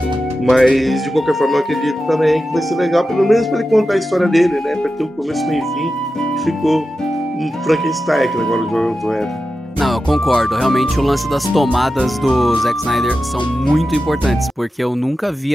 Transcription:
0.00 0.54 D2 medium
0.00 0.83 D3 medium
0.00 0.81 C4 medium
0.00 0.81 F#4 medium
0.00 0.81 A#4 medium
0.00 0.60 F#5 medium
0.00 shaker soft
0.12 mid tom soft
0.30 mid tom soft
0.49 floor tom medium
0.57 0.83 D2 medium
0.57 shaker medium
0.66 snare soft
0.85 1.94 G3 medium
0.85 1.41 C4 medium
0.85 1.41 F4 medium
0.85 1.41 A#4 medium
0.85 1.18 G5 medium
1.16 1.70 A#5 loud
1.68 2.48 C4 medium
1.68 2.48 F4 medium
1.68 2.48 A#4 medium
1.73 2.02 A#5 medium
1.96 3.05 D3 medium
2.00 2.58 A5 medium
2.53 2.88 C4 medium
2.53 2.89 F4 soft
2.53 2.89 A#4 medium
2.53 3.14 G5 medium
3.08 4.17 D3 medium
3.08 3.88 C4 medium
3.08 3.88 F4 medium
3.08 3.88 A4 medium
3.08 3.66 F5 medium
3.68 4.27 F5 medium
3.92 4.71 B3 medium
3.92 4.71 F4 medium
4.19 5.28 G3 medium
4.26 5.06 G#5 medium
4.74 5.26 B3 soft
4.74 5.26 F4 medium
4.74 5.26 G#4 medium
5.30 6.39 C3 medium
5.30 6.09 E3 medium
5.30 6.10 B3 medium
5.30 6.10 D4 medium
5.34 5.63 G5 medium
5.61 6.16 B5 loud
6.15 6.94 E3 medium
6.15 6.94 B3 medium
6.15 6.94 D4 medium
6.15 6.38 B5 medium
6.38 6.47 B5 medium
6.42 7.51 G2 medium
6.42 6.99 A5 loud
6.98 7.34 E3 medium
6.98 7.34 B3 medium
6.98 7.34 D4 medium
6.98 7.57 G5 medium
7.53 8.62 C#3 medium
7.53 8.33 F3 medium
7.53 8.33 B3 soft
7.53 8.33 D#4 medium
7.53 8.11 B5 loud
8.12 8.70 B5 medium
8.37 9.16 F3 medium
8.37 9.17 B3 medium
8.37 9.17 D#4 medium
8.65 9.74 G#2 medium
8.65 9.50 G#5 medium
9.21 9.72 F3 soft
9.21 9.73 B3 medium
9.21 9.73 D#4 medium
9.76 10.02 D#2 medium
9.76 10.85 D#3 medium
9.76 10.32 G3 medium
9.76 10.32 A#3 medium
9.76 10.33 D4 medium
9.76 kick medium
9.76 cross-stick medium
9.76 snare soft
9.76 shaker medium
9.80 9.86 A#5 medium
10.04 10.84 D#2 medium
10.04 snare soft
10.04 shaker soft
10.09 10.58 D6 medium
10.32 snare soft
10.32 shaker medium
10.59 11.39 G3 medium
10.59 11.39 A#3 medium
10.59 11.39 D4 medium
10.59 10.93 D6 loud
10.59 kick soft
10.59 snare soft
10.59 shaker medium
10.87 11.68 A#1 medium
10.87 11.96 A#2 medium
10.87 11.46 C6 loud
10.87 kick medium
10.87 cross-stick medium
10.87 snare soft
10.87 shaker medium
11.16 snare soft
11.16 shaker soft
11.43 11.95 G3 medium
11.43 11.95 A#3 soft
11.43 11.95 D4 medium
11.43 12.02 A#5 medium
11.43 cross-stick medium
11.43 snare soft
11.43 shaker medium
11.71 11.97 D#2 medium
11.71 kick soft
11.71 snare soft
11.71 shaker medium
11.98 12.25 D2 medium
11.98 13.07 D3 medium
11.98 12.54 G#3 medium
11.98 12.54 C4 medium
11.98 12.55 F4 medium
11.98 12.29 C6 loud
11.98 kick medium
11.98 snare soft
11.98 shaker medium
12.27 13.07 D2 medium
12.27 12.83 D6 loud
12.27 snare soft
12.27 shaker soft
12.54 cross-stick medium
12.54 snare soft
12.54 shaker medium
12.82 13.61 F3 medium
12.82 13.62 B3 medium
12.82 13.62 D#4 medium
12.82 13.14 D6 medium
12.82 kick soft
12.82 snare soft
12.82 shaker medium
13.10 13.90 C#2 medium
13.10 14.19 C#3 medium
13.10 13.66 C#6 loud
13.10 kick medium
13.10 snare soft
13.10 shaker medium
13.37 cross-stick medium
13.37 snare soft
13.37 shaker soft
13.65 14.17 F3 medium
13.65 14.17 B3 medium
13.65 14.17 D#4 medium
13.65 14.25 B5 medium
13.65 snare soft
13.93 14.20 C#2 medium
13.93 kick soft
13.93 snare soft
13.93 shaker medium
14.21 14.48 C2 medium
14.21 14.50 C3 medium
14.21 14.50 G3 medium
14.21 14.50 A#3 soft
14.21 14.50 D#4 medium
14.21 14.50 G5 medium
14.21 kick medium
14.21 cross-stick medium
14.21 snare soft
14.21 shaker medium

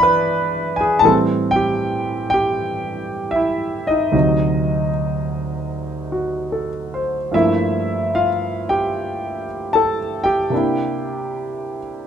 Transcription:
0.00 1.02 E2 soft
0.00 1.02 E3 soft
0.00 1.05 G#3 soft
0.00 1.06 D4 medium
0.00 1.07 E4 medium
0.00 0.76 B4 medium
0.00 1.06 D5 medium
0.00 1.06 E5 medium
0.00 0.79 B5 loud
0.76 1.01 G#5 medium
0.81 1.03 G#4 medium
0.99 4.13 A2 soft
0.99 4.13 E3 soft
0.99 1.12 A5 medium
1.05 4.14 G3 soft
1.05 4.15 C4 medium
1.05 1.17 A4 medium
1.51 2.28 G5 medium
1.56 2.29 G4 medium
2.30 3.32 G4 medium
2.30 3.37 G5 medium
3.31 3.88 E5 medium
3.36 3.85 E4 medium
3.87 4.12 D#4 medium
3.87 4.88 D#5 medium
4.12 7.32 D2 soft
4.12 7.33 C3 soft
4.12 7.33 F#3 soft
4.12 7.33 D#4 medium
6.12 6.69 F#4 soft
6.52 7.16 A4 soft
6.94 7.50 C5 soft
7.32 10.51 G2 soft
7.32 10.52 F3 soft
7.32 10.52 A3 soft
7.32 8.10 E4 medium
7.32 8.09 E5 medium
7.36 10.50 A#3 soft
8.15 8.27 F4 medium
8.15 8.27 F5 medium
8.69 9.45 G4 medium
8.69 9.44 G5 medium
9.73 9.98 A4 medium
9.73 9.97 A5 medium
10.24 11.78 G4 medium
10.24 11.77 G5 medium
10.50 12.07 C3 soft
10.50 12.07 A#3 soft
10.50 12.07 D4 soft
10.55 12.07 E4 medium

